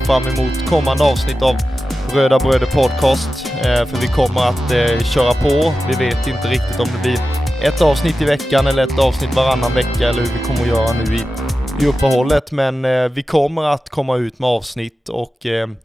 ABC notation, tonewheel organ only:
X:1
M:4/4
L:1/16
Q:"Swing 16ths" 1/4=97
K:Ador
V:1 name="Tonewheel organ"
[CEGc]6- [CEGc] [CEGB] z4 z [CEGB] z2 | z6 z [CEFA] z6 [CEFB]2- | [CEFB]6- [CEFB] [CEFA] z6 [CEFA] z | z6 z [CEGB] z6 [CEGc]2- |
[CEGc]6- [CEGc] [CEGB] z4 z [CEGB] z2 |]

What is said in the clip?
fram emot kommande avsnitt av Röda Bröder Podcast, eh, för vi kommer att eh, köra på. Vi vet inte riktigt om det blir ett avsnitt i veckan eller ett avsnitt varannan vecka eller hur vi kommer att göra nu i, i uppehållet, men eh, vi kommer att komma ut med avsnitt och